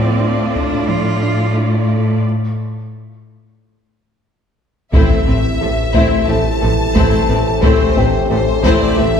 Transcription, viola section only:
0, 0, Header, 1, 2, 480
1, 0, Start_track
1, 0, Key_signature, 0, "minor"
1, 0, Tempo, 674157
1, 1591, Time_signature, 4, 2, 24, 8
1, 6545, End_track
2, 0, Start_track
2, 0, Title_t, "Viola section"
2, 0, Program_c, 0, 48
2, 0, Note_on_c, 0, 65, 53
2, 0, Note_on_c, 0, 74, 54
2, 1564, Note_off_c, 0, 74, 0
2, 1592, Note_off_c, 0, 65, 0
2, 3511, Note_on_c, 0, 60, 55
2, 3512, Note_on_c, 0, 57, 53
2, 3734, Note_off_c, 0, 60, 0
2, 3735, Note_off_c, 0, 57, 0
2, 3753, Note_on_c, 0, 57, 42
2, 3754, Note_on_c, 0, 60, 42
2, 3810, Note_off_c, 0, 57, 0
2, 3811, Note_off_c, 0, 60, 0
2, 3998, Note_on_c, 0, 57, 41
2, 3999, Note_on_c, 0, 48, 36
2, 4055, Note_off_c, 0, 57, 0
2, 4056, Note_off_c, 0, 48, 0
2, 4235, Note_on_c, 0, 57, 47
2, 4236, Note_on_c, 0, 60, 57
2, 4456, Note_off_c, 0, 57, 0
2, 4457, Note_off_c, 0, 60, 0
2, 4475, Note_on_c, 0, 60, 43
2, 4478, Note_on_c, 0, 57, 52
2, 4532, Note_off_c, 0, 60, 0
2, 4535, Note_off_c, 0, 57, 0
2, 4715, Note_on_c, 0, 57, 53
2, 4716, Note_on_c, 0, 48, 49
2, 4772, Note_off_c, 0, 48, 0
2, 4772, Note_off_c, 0, 57, 0
2, 4957, Note_on_c, 0, 57, 60
2, 4958, Note_on_c, 0, 60, 54
2, 5177, Note_off_c, 0, 57, 0
2, 5178, Note_off_c, 0, 60, 0
2, 5193, Note_on_c, 0, 57, 54
2, 5196, Note_on_c, 0, 60, 53
2, 5250, Note_off_c, 0, 57, 0
2, 5253, Note_off_c, 0, 60, 0
2, 5430, Note_on_c, 0, 57, 76
2, 5431, Note_on_c, 0, 60, 70
2, 5653, Note_off_c, 0, 57, 0
2, 5654, Note_off_c, 0, 60, 0
2, 5679, Note_on_c, 0, 57, 47
2, 5680, Note_on_c, 0, 60, 48
2, 5736, Note_off_c, 0, 57, 0
2, 5737, Note_off_c, 0, 60, 0
2, 5919, Note_on_c, 0, 57, 45
2, 5920, Note_on_c, 0, 48, 49
2, 5976, Note_off_c, 0, 57, 0
2, 5977, Note_off_c, 0, 48, 0
2, 6155, Note_on_c, 0, 57, 68
2, 6155, Note_on_c, 0, 60, 71
2, 6376, Note_off_c, 0, 57, 0
2, 6376, Note_off_c, 0, 60, 0
2, 6394, Note_on_c, 0, 57, 57
2, 6396, Note_on_c, 0, 60, 52
2, 6451, Note_off_c, 0, 57, 0
2, 6453, Note_off_c, 0, 60, 0
2, 6545, End_track
0, 0, End_of_file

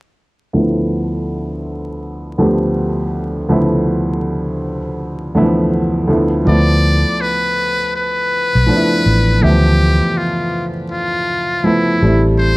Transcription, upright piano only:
0, 0, Header, 1, 2, 480
1, 0, Start_track
1, 0, Tempo, 740741
1, 351, Time_signature, 4, 2, 24, 8
1, 8144, End_track
2, 0, Start_track
2, 0, Title_t, "Upright piano"
2, 0, Program_c, 0, 0
2, 344, Note_on_c, 0, 38, 67
2, 349, Note_on_c, 0, 53, 69
2, 353, Note_on_c, 0, 57, 68
2, 356, Note_on_c, 0, 59, 73
2, 362, Note_on_c, 0, 64, 84
2, 468, Control_c, 0, 64, 127
2, 1177, Note_off_c, 0, 38, 0
2, 1179, Note_off_c, 0, 53, 0
2, 1181, Note_off_c, 0, 57, 0
2, 1183, Note_off_c, 0, 59, 0
2, 1185, Note_off_c, 0, 64, 0
2, 1542, Note_on_c, 0, 38, 76
2, 1545, Note_on_c, 0, 53, 70
2, 1550, Note_on_c, 0, 57, 68
2, 1554, Note_on_c, 0, 59, 69
2, 1562, Note_on_c, 0, 67, 84
2, 2179, Note_off_c, 0, 38, 0
2, 2181, Note_off_c, 0, 53, 0
2, 2183, Note_off_c, 0, 57, 0
2, 2185, Note_off_c, 0, 59, 0
2, 2189, Note_off_c, 0, 67, 0
2, 2259, Note_on_c, 0, 38, 77
2, 2264, Note_on_c, 0, 53, 70
2, 2268, Note_on_c, 0, 57, 64
2, 2273, Note_on_c, 0, 59, 68
2, 2278, Note_on_c, 0, 64, 83
2, 3094, Note_off_c, 0, 38, 0
2, 3097, Note_off_c, 0, 53, 0
2, 3099, Note_off_c, 0, 57, 0
2, 3101, Note_off_c, 0, 59, 0
2, 3104, Note_off_c, 0, 64, 0
2, 3464, Note_on_c, 0, 38, 78
2, 3465, Note_on_c, 0, 52, 53
2, 3473, Note_on_c, 0, 57, 69
2, 3474, Note_on_c, 0, 59, 71
2, 3480, Note_on_c, 0, 64, 90
2, 3510, Note_on_c, 0, 53, 72
2, 3520, Note_off_c, 0, 52, 0
2, 3925, Note_off_c, 0, 38, 0
2, 3931, Note_off_c, 0, 53, 0
2, 3934, Note_off_c, 0, 57, 0
2, 3934, Note_on_c, 0, 38, 80
2, 3940, Note_on_c, 0, 53, 73
2, 3942, Note_off_c, 0, 59, 0
2, 3944, Note_on_c, 0, 57, 63
2, 3946, Note_off_c, 0, 64, 0
2, 3952, Note_on_c, 0, 59, 73
2, 3956, Note_on_c, 0, 64, 79
2, 3958, Control_c, 0, 64, 0
2, 4049, Control_c, 0, 64, 127
2, 4153, Note_off_c, 0, 38, 0
2, 4156, Note_off_c, 0, 53, 0
2, 4158, Note_off_c, 0, 57, 0
2, 4162, Note_off_c, 0, 59, 0
2, 4164, Note_off_c, 0, 64, 0
2, 4181, Note_on_c, 0, 53, 74
2, 4189, Note_on_c, 0, 57, 65
2, 4195, Note_on_c, 0, 59, 68
2, 4198, Control_c, 0, 64, 0
2, 4199, Note_on_c, 0, 64, 75
2, 4307, Control_c, 0, 64, 127
2, 5015, Note_off_c, 0, 53, 0
2, 5019, Note_off_c, 0, 57, 0
2, 5022, Note_off_c, 0, 59, 0
2, 5024, Note_off_c, 0, 64, 0
2, 5615, Note_on_c, 0, 53, 70
2, 5622, Note_on_c, 0, 57, 64
2, 5630, Note_on_c, 0, 59, 60
2, 5632, Note_on_c, 0, 62, 59
2, 5679, Note_on_c, 0, 64, 80
2, 5683, Note_off_c, 0, 62, 0
2, 6045, Note_off_c, 0, 53, 0
2, 6048, Note_off_c, 0, 57, 0
2, 6052, Note_off_c, 0, 59, 0
2, 6076, Note_off_c, 0, 64, 0
2, 6097, Note_on_c, 0, 52, 57
2, 6103, Note_on_c, 0, 57, 56
2, 6107, Note_on_c, 0, 59, 61
2, 6116, Note_on_c, 0, 76, 73
2, 6140, Note_on_c, 0, 53, 68
2, 6156, Note_off_c, 0, 52, 0
2, 6936, Note_off_c, 0, 57, 0
2, 6938, Note_off_c, 0, 59, 0
2, 6943, Note_off_c, 0, 76, 0
2, 6955, Note_off_c, 0, 53, 0
2, 7540, Note_on_c, 0, 53, 70
2, 7551, Note_on_c, 0, 57, 62
2, 7554, Note_on_c, 0, 59, 60
2, 7561, Note_on_c, 0, 64, 76
2, 7786, Note_off_c, 0, 53, 0
2, 7788, Note_off_c, 0, 57, 0
2, 7792, Note_off_c, 0, 59, 0
2, 7793, Note_on_c, 0, 55, 79
2, 7796, Note_off_c, 0, 64, 0
2, 7798, Note_on_c, 0, 57, 66
2, 7799, Control_c, 0, 64, 0
2, 7805, Note_on_c, 0, 60, 64
2, 7812, Note_on_c, 0, 64, 78
2, 7924, Control_c, 0, 64, 127
2, 8144, Note_off_c, 0, 55, 0
2, 8144, Note_off_c, 0, 57, 0
2, 8144, Note_off_c, 0, 60, 0
2, 8144, Note_off_c, 0, 64, 0
2, 8144, End_track
0, 0, End_of_file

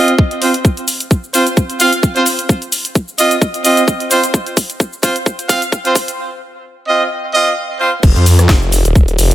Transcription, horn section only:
0, 0, Header, 1, 2, 480
1, 0, Start_track
1, 0, Tempo, 461538
1, 673, Time_signature, 4, 2, 24, 8
1, 9720, End_track
2, 0, Start_track
2, 0, Title_t, "Horn section"
2, 0, Program_c, 0, 61
2, 0, Note_on_c, 0, 60, 98
2, 0, Note_on_c, 0, 65, 91
2, 0, Note_on_c, 0, 75, 111
2, 131, Note_off_c, 0, 60, 0
2, 131, Note_off_c, 0, 65, 0
2, 131, Note_off_c, 0, 75, 0
2, 431, Note_on_c, 0, 60, 87
2, 431, Note_on_c, 0, 72, 93
2, 432, Note_on_c, 0, 65, 78
2, 550, Note_off_c, 0, 60, 0
2, 550, Note_off_c, 0, 65, 0
2, 550, Note_off_c, 0, 72, 0
2, 1392, Note_on_c, 0, 60, 92
2, 1392, Note_on_c, 0, 65, 83
2, 1392, Note_on_c, 0, 72, 98
2, 1510, Note_off_c, 0, 72, 0
2, 1511, Note_off_c, 0, 60, 0
2, 1511, Note_off_c, 0, 65, 0
2, 1872, Note_on_c, 0, 60, 103
2, 1872, Note_on_c, 0, 65, 94
2, 1872, Note_on_c, 0, 77, 109
2, 1991, Note_off_c, 0, 60, 0
2, 1991, Note_off_c, 0, 65, 0
2, 1991, Note_off_c, 0, 77, 0
2, 2244, Note_on_c, 0, 60, 93
2, 2244, Note_on_c, 0, 65, 84
2, 2245, Note_on_c, 0, 72, 102
2, 2341, Note_off_c, 0, 60, 0
2, 2342, Note_off_c, 0, 65, 0
2, 2342, Note_off_c, 0, 72, 0
2, 3312, Note_on_c, 0, 60, 86
2, 3312, Note_on_c, 0, 65, 82
2, 3312, Note_on_c, 0, 75, 98
2, 3491, Note_off_c, 0, 60, 0
2, 3491, Note_off_c, 0, 65, 0
2, 3491, Note_off_c, 0, 75, 0
2, 3792, Note_on_c, 0, 65, 94
2, 3793, Note_on_c, 0, 60, 101
2, 3793, Note_on_c, 0, 75, 111
2, 3972, Note_off_c, 0, 60, 0
2, 3972, Note_off_c, 0, 65, 0
2, 3972, Note_off_c, 0, 75, 0
2, 4272, Note_on_c, 0, 60, 87
2, 4273, Note_on_c, 0, 65, 82
2, 4273, Note_on_c, 0, 72, 95
2, 4391, Note_off_c, 0, 60, 0
2, 4391, Note_off_c, 0, 65, 0
2, 4391, Note_off_c, 0, 72, 0
2, 5232, Note_on_c, 0, 65, 87
2, 5232, Note_on_c, 0, 72, 103
2, 5233, Note_on_c, 0, 60, 91
2, 5351, Note_off_c, 0, 60, 0
2, 5351, Note_off_c, 0, 65, 0
2, 5351, Note_off_c, 0, 72, 0
2, 5712, Note_on_c, 0, 65, 93
2, 5713, Note_on_c, 0, 60, 103
2, 5713, Note_on_c, 0, 77, 116
2, 5831, Note_off_c, 0, 60, 0
2, 5831, Note_off_c, 0, 65, 0
2, 5831, Note_off_c, 0, 77, 0
2, 6084, Note_on_c, 0, 60, 95
2, 6084, Note_on_c, 0, 72, 106
2, 6085, Note_on_c, 0, 65, 86
2, 6181, Note_off_c, 0, 60, 0
2, 6181, Note_off_c, 0, 72, 0
2, 6182, Note_off_c, 0, 65, 0
2, 7153, Note_on_c, 0, 60, 90
2, 7153, Note_on_c, 0, 65, 82
2, 7153, Note_on_c, 0, 75, 99
2, 7332, Note_off_c, 0, 60, 0
2, 7332, Note_off_c, 0, 65, 0
2, 7332, Note_off_c, 0, 75, 0
2, 7633, Note_on_c, 0, 60, 103
2, 7633, Note_on_c, 0, 65, 97
2, 7633, Note_on_c, 0, 75, 116
2, 7812, Note_off_c, 0, 60, 0
2, 7812, Note_off_c, 0, 65, 0
2, 7812, Note_off_c, 0, 75, 0
2, 8112, Note_on_c, 0, 60, 90
2, 8112, Note_on_c, 0, 72, 98
2, 8113, Note_on_c, 0, 65, 81
2, 8231, Note_off_c, 0, 60, 0
2, 8231, Note_off_c, 0, 65, 0
2, 8231, Note_off_c, 0, 72, 0
2, 9720, End_track
0, 0, End_of_file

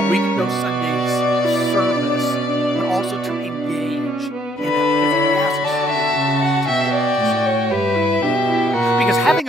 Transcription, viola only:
0, 0, Header, 1, 2, 480
1, 0, Start_track
1, 0, Key_signature, 2, "minor"
1, 0, Tempo, 1048951
1, 178, Time_signature, 4, 2, 24, 8
1, 2579, Tempo, 1030928
1, 4332, End_track
2, 0, Start_track
2, 0, Title_t, "Viola"
2, 0, Program_c, 0, 41
2, 0, Note_on_c, 0, 61, 65
2, 179, Note_on_c, 0, 66, 67
2, 186, Note_off_c, 0, 61, 0
2, 661, Note_on_c, 0, 64, 58
2, 667, Note_off_c, 0, 66, 0
2, 900, Note_on_c, 0, 62, 55
2, 907, Note_off_c, 0, 64, 0
2, 1018, Note_on_c, 0, 61, 56
2, 1025, Note_off_c, 0, 62, 0
2, 1135, Note_off_c, 0, 61, 0
2, 1138, Note_on_c, 0, 62, 60
2, 1257, Note_on_c, 0, 64, 53
2, 1264, Note_off_c, 0, 62, 0
2, 1377, Note_on_c, 0, 66, 55
2, 1384, Note_off_c, 0, 64, 0
2, 1497, Note_off_c, 0, 66, 0
2, 1499, Note_on_c, 0, 64, 50
2, 1536, Note_off_c, 0, 64, 0
2, 1618, Note_on_c, 0, 62, 57
2, 1860, Note_on_c, 0, 61, 58
2, 1867, Note_off_c, 0, 62, 0
2, 1980, Note_off_c, 0, 61, 0
2, 1983, Note_on_c, 0, 59, 57
2, 2100, Note_off_c, 0, 59, 0
2, 2103, Note_on_c, 0, 62, 70
2, 2344, Note_on_c, 0, 64, 65
2, 2351, Note_off_c, 0, 62, 0
2, 2462, Note_off_c, 0, 64, 0
2, 2465, Note_on_c, 0, 66, 69
2, 3545, Note_on_c, 0, 67, 65
2, 3552, Note_off_c, 0, 66, 0
2, 3663, Note_on_c, 0, 64, 59
2, 3670, Note_off_c, 0, 67, 0
2, 3783, Note_off_c, 0, 64, 0
2, 3786, Note_on_c, 0, 62, 59
2, 3823, Note_off_c, 0, 62, 0
2, 3903, Note_on_c, 0, 64, 64
2, 4019, Note_off_c, 0, 64, 0
2, 4022, Note_on_c, 0, 66, 67
2, 4256, Note_off_c, 0, 66, 0
2, 4263, Note_on_c, 0, 67, 60
2, 4300, Note_off_c, 0, 67, 0
2, 4332, End_track
0, 0, End_of_file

